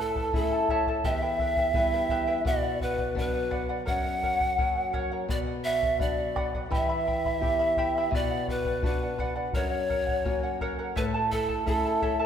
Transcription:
Already playing: A2
0.00 E4 A4 E5 A5
0.16 E4 A4 A5, bombo low
0.33 A3 C#4 E4 A4 E5 A5, bombo low
0.52 E4 A4 A5
0.69 E4 A4 C#5 E5 A5, bombo low
0.87 E4 A4 C#5 E5 A5, bombo low
1.04 E2 E4 G4 B4 D#5 E5 G5, bombo low
1.16 E5
1.22 E4 B4 G5
1.39 E4 B4 E5 G5, bombo low
1.57 E4 B4 G5, bombo low
1.74 G3 B3 E4 B4 E5 G5, bombo low
1.93 E4 B4 G5
2.09 E4 G4 B4 E5 G5, bombo low
2.27 E4 G4 B4 E5 G5
2.45 B2 B4 D5 F#5, bombo low
2.63 D5 F#5
2.81 B4 D5 F#5, bombo low
2.98 D5 F#5, bombo low
3.15 F#3 B3 D4 B4 D5 F#5, bombo low
3.34 D5 F#5
3.51 B4 D5 F#5, bombo low
3.69 B4 D5 F#5
3.86 F#2 A#4 C#5 F#5, bombo low
4.05 C#5 F#5
4.23 A#4 C#5 F#5, bombo low
4.41 C#5 F#5, bombo low
4.58 F#3 A#3 C#4 A#4 C#5 F#5, bombo low
4.76 C#5 F#5
4.93 A#4 C#5 F#5, bombo low
5.12 A#4 C#5 F#5
5.29 B2 B4 D5 F#5, bombo low
5.47 D5 F#5
5.64 B4 D5 E5 F#5
5.82 D5 F#5, bombo low
5.99 F#3 B3 D4 B4 D5 F#5, bombo low
6.18 D5 F#5
6.36 B4 D5 F#5, bombo rim, bombo low
6.54 B4 D5 F#5, bombo low
6.70 E3 E4 G4 E5 G5 B5, bombo low
6.75 E5
6.89 E4 E5 B5
7.07 E4 E5 G5 B5, bombo low
7.25 E4 E5 B5, bombo low
7.40 B3 E4 G4 E5 G5 B5, bombo low
7.59 E4 E5 B5
7.77 E4 G4 E5 G5 B5, bombo low
7.97 E4 G4 E5 G5 B5
8.11 B2 B4 D5, bombo low
8.15 D5 F#5
8.31 D5 F#5
8.48 B4 D5 F#5, bombo low
8.65 D5 F#5, bombo low
8.83 B3 D4 F#4 B4 D5, bombo low
8.87 F#5
9.02 D5 F#5
9.19 B4 D5 F#5, bombo low
9.36 B4 D5 F#5
9.53 F#2 A#4 C#5 F#5, bombo low
9.70 C#5 F#5
9.90 A#4 C#5 F#5, bombo low
10.07 C#5 F#5, bombo low
10.25 A#3 C#4 F#4 A#4 C#5 F#5, bombo low
10.43 C#5 F#5
10.61 A#4 C#5 F#5, bombo low
10.79 A#4 C#5 F#5
10.96 A2 E4 A4 B4 C#5 E5 A5, bombo low
11.14 E4 A4 A5
11.31 E4 A4 E5 A5, bombo low
11.48 E4 A4 A5, bombo low
11.66 A3 C#4 E4 A4 E5 A5, bombo low
11.85 E4 A4 A5
12.02 E4 A4 C#5 E5 A5, bombo low
12.19 E4 A4 C#5 E5 A5

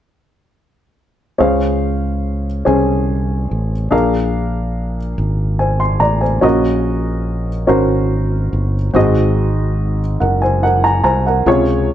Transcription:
1.38 C#2 C#3 C#4 G#4 C5 F5
2.65 C2 C#4 G#4 C5 G#5
3.51 A1
3.91 A#1 A#2 D4 G#4 A#4 F5
5.18 G#1
5.59 C5 G#5
5.80 C6
6.00 A1 D5 A#5
6.21 C5 G#5
6.41 A#1 A#2 C#4 F#4 A#4 D#5
7.67 G#1 C#4 F#4 A#4 C5
8.53 G1
8.94 G#1 G#2 C4 F#4 G#4 D#5
10.20 F#1 A#4 F#5
10.42 C5 G#5
10.63 A#4 F#5
10.84 G#5 A#5
11.04 C2 C5 G#5 A#5
11.27 A#4 F#5
11.46 C#2 C3 C#3 F4 G#4 C#5

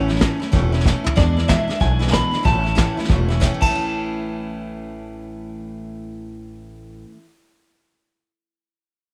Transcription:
Already playing: A1 C#4
0.08 A3 C#4 E4, snare
0.16 E3, snare
0.21 A3 C#4 E4, kick, snare, hi-hat pedal
0.40 A3 C#4 E4, muted upright bass stroke, snare
0.52 E1 A2 E3 A3 C#4 E4, kick, snare
0.72 A3 C#4 E4, snare
0.80 snare
0.84 E3 A3 C#4 E4, kick, snare, hi-hat pedal
1.04 A3 C#4 E4, muted upright bass stroke, floor tom
1.16 E2 B2 E3 G#3 D4 E4 D5, kick, snare
1.37 E3 G#3 D4 E4, snare
1.48 E2 B2 E3 G#3 D4 E4 E5, kick, snare, hi-hat pedal
1.68 E3 G#3 D4 E4, muted upright bass stroke, snare
1.80 B1 E3 G#3 D4 E4 G#5, kick, snare
1.99 E3 G#3 D4 E4, snare
2.07 E2, snare
2.12 B2 E3 G#3 D4 E4 B5, kick, snare, hi-hat pedal
2.31 E3 G#3 D4 E4, muted upright bass stroke, snare
2.43 A1 A2 E3 A3 C#4 E4 A5, kick, snare
2.64 A3 C#4 E4, snare
2.75 A2 E3 A3 C#4 E4, kick, snare, hi-hat pedal
2.97 A3 C#4 E4, muted upright bass stroke, snare
3.04 snare
3.08 E1 E3 A3 C#4 E4, kick, snare
3.28 A3 C#4 E4, snare
3.40 A2 E3 A3 C#4 E4, kick, snare, hi-hat pedal
3.54 A2
3.61 A1 E3 A5, kick, crash
3.66 A3
3.71 C#4
3.75 E4

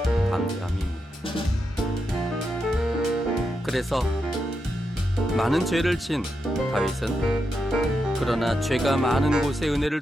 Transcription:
Already playing: D2
0.04 A#2 A#4, kick, ride
0.16 G2
0.37 A#3 D4 F4 A4
0.49 hi-hat pedal, ride
0.68 F2, ride
0.81 D2, kick, ride
1.13 hi-hat pedal
1.24 snare
1.35 snare
1.45 G1, kick, crash
1.77 G#1 A#3 D4 F4 A4, hi-hat pedal, ride
1.96 ride
2.09 A#1 F2 F4, kick, ride
2.29 D#2 D#4
2.41 F2 F4, cross-stick, hi-hat pedal, ride
2.60 A2 A4, ride
2.72 D2 A#2 A#4, kick, ride
2.93 A#3 D4 F4 A#4
3.04 hi-hat pedal, ride
3.24 F2 A#3 D4 F4 A4, muted upright bass stroke
3.37 A#1, kick, ride
3.68 cross-stick, hi-hat pedal, ride
3.88 ride
4.00 D2 G2 G4, kick, ride
4.21 F2 F4
4.33 A#3 D4 F4 A4, hi-hat pedal, ride
4.52 ride
4.64 A#1, kick, ride
4.96 F#1, cross-stick, hi-hat pedal, ride
5.16 A#3 D4 F4 A4, ride
5.29 G1 A2 A4, kick, ride
5.49 G2 G4
5.60 A#3 D4 F4 A4, hi-hat pedal, ride
5.79 F#1, ride
5.92 D2, kick, ride
6.24 cross-stick, hi-hat pedal, ride
6.44 A#3 D4 D#4 G4, ride
6.56 C2 C3 C5, kick, ride
6.76 A#2 A#4
6.87 hi-hat pedal, ride
7.07 A#3 D4 D#4 G4, ride
7.20 G1 A#2 A#4, kick
7.40 D2 D4
7.51 G2 G4, cross-stick, hi-hat pedal, ride
7.71 A#2 A#3 D4 D#4 A4 A#4, ride
7.83 C2 A2, kick, ride
7.87 A4
8.04 G2 G4
8.15 F2 F4, hi-hat pedal, ride
8.34 A#1 E2 E4
8.47 G1 D#2 D#4, kick, ride
8.68 E2 E4
8.79 F#1 F2 A#3 D4 D#4 G4, cross-stick, hi-hat pedal, ride
8.83 F4
8.98 G2 G4, ride
9.11 G1 F2 A#3 D4 F4 A4, kick, ride
9.31 A#2 A#4
9.43 hi-hat pedal, ride
9.63 ride
9.75 A#1, kick, ride

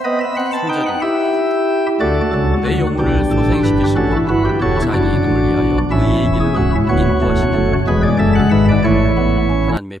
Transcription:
0.04 B3 B4 D#5
0.21 E5
0.37 C4 F#5
0.53 A5
0.69 D#4 G5
0.86 F#5
1.02 E4 G4 E5
2.00 D2 D3 F#4 A4 D5
2.33 C#2 C#3 A4
2.66 D2 D3 F#4
2.99 B1 B2 D4 G4
3.31 A1 A2 A4
3.63 G1 G2 B4
3.96 A1 A2 C#4 F#4 A4
4.12 E4
4.29 G1 G2 E4 F#4 B4
4.45 G4
4.61 E1 E2 F#4 A4 C#5
4.77 E4
4.94 F#1 F#2 D4 F#4 D5
5.27 A1 A2
5.59 B1 B2
5.91 A1 A2 C#4 E4 E5
6.24 E1 E2
6.40 G#4
6.56 C#1 C#2 F#4
6.73 E4
6.89 D1 D2 B3 F#4 C#5
7.22 E1 E2 A3
7.54 F#1 F#2 A3
7.87 E1 E2 G#3 G#4 B4
8.03 D5
8.19 F#1 F#2 A4 E5
8.35 F#5
8.51 G#1 G#2 B4 E5
8.69 D5
8.84 A1 A2 A3 E4 C#5
9.17 B3
9.50 C#4

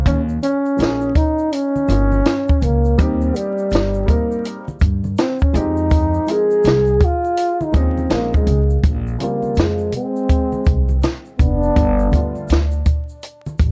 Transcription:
0.06 D#2 C#4, kick, closed hi-hat, shaker
0.29 shaker
0.42 C#4, closed hi-hat, shaker
0.66 shaker
0.77 A#1 F3 A#3 C#4 D#4 G#4, closed hi-hat, shaker
0.83 snare
1.01 shaker
1.15 D#4, kick, closed hi-hat, low conga, shaker
1.38 shaker
1.52 C#4, closed hi-hat, shaker
1.76 high conga, shaker
1.87 G1 F3 A#3 C#4 D#4 F4, closed hi-hat, shaker
2.12 high conga, shaker
2.25 snare, closed hi-hat, shaker
2.48 kick, shaker
2.61 C#2 A#3, closed hi-hat, low conga, shaker
2.85 shaker
2.98 D#2 G3 A#3 C4 D#4 G4, kick, closed hi-hat, shaker
3.21 shaker
3.35 G3, closed hi-hat, shaker
3.58 shaker
3.71 G1, closed hi-hat, shaker
3.75 snare
3.94 shaker
4.06 G3 A#3 C4 D#4, kick, closed hi-hat, low conga, shaker
4.10 A#4
4.31 shaker
4.45 closed hi-hat, shaker
4.68 high conga, shaker
4.80 G2, kick, closed hi-hat, shaker
5.04 high conga, shaker
5.17 C4, snare, closed hi-hat, shaker
5.39 C#4, kick, shaker
5.53 F2 F3 G#3 C4 D#4, closed hi-hat, low conga, shaker
5.57 D#4 G4
5.77 shaker
5.90 kick, closed hi-hat, shaker
6.14 shaker
6.27 F3 G#3 C4 D#4 A#4, closed hi-hat, shaker
6.31 G#4
6.51 shaker
6.63 C2, closed hi-hat, shaker
6.67 snare
6.86 shaker
7.00 kick, closed hi-hat, low conga, shaker
7.04 F4
7.24 shaker
7.37 closed hi-hat, shaker
7.61 D#4, high conga, shaker
7.72 D#2 F3 G#3 C4 C#4 D#4, kick, closed hi-hat, shaker
7.78 C4
7.98 high conga, shaker
8.09 A#1 F3 G#3 C4 C#4 D#4, snare, closed hi-hat, shaker
8.14 A#3
8.33 G#3, kick, shaker
8.47 C#2, closed hi-hat, low conga, shaker
8.70 shaker
8.83 A#1, kick, closed hi-hat, shaker
9.07 shaker
9.18 C#3 F3 G3 A#3 C4 F4, closed hi-hat, high conga, shaker
9.43 high conga, shaker
9.55 F2 F3, closed hi-hat, shaker
9.60 G#3, snare
9.78 shaker
9.92 G#3, closed hi-hat, low conga, shaker
9.96 C4
10.16 shaker
10.29 kick, closed hi-hat, shaker
10.52 high conga, shaker
10.65 C2, kick, closed hi-hat, shaker
10.89 high conga, shaker
11.02 snare, closed hi-hat, low conga, shaker
11.25 shaker
11.39 F1 B3 D4, kick, closed hi-hat, low conga, shaker
11.63 shaker
11.76 G1, kick, closed hi-hat, shaker
11.99 shaker
12.11 D3 G3 A3 B3, kick, closed hi-hat, high conga, shaker
12.15 F4
12.35 high conga, shaker
12.48 D2, closed hi-hat, shaker
12.52 snare
12.71 shaker
12.86 kick, closed hi-hat, low conga, shaker
13.09 shaker
13.23 closed hi-hat, shaker
13.46 high conga, shaker
13.58 A1, kick, closed hi-hat, shaker

